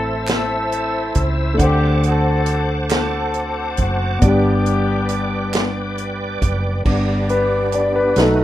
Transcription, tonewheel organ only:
Already playing: C5 E5 A5 E6
1.58 C5 F#5 D6
4.23 B4 D5 G5
6.87 B3 D4 G4 D5
8.17 A3 D#4 F#4 B4

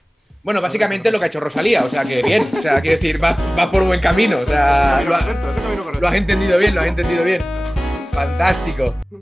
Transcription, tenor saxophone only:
3.37 D#4
3.74 C#4
4.11 B3
4.47 D#4
4.83 C#4
5.20 B3
6.30 D#4
6.67 C#4
7.03 B3
7.40 D#4
7.76 C#4
8.13 B3

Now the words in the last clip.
Bueno, básicamente lo que ha hecho Rosalía, o sea que bien. O sea, quiero decir, va, va por buen camino. O sea, camino lo, ha- correcto, camino correcto. lo has entendido bien, lo has entendido bien. Fantástico.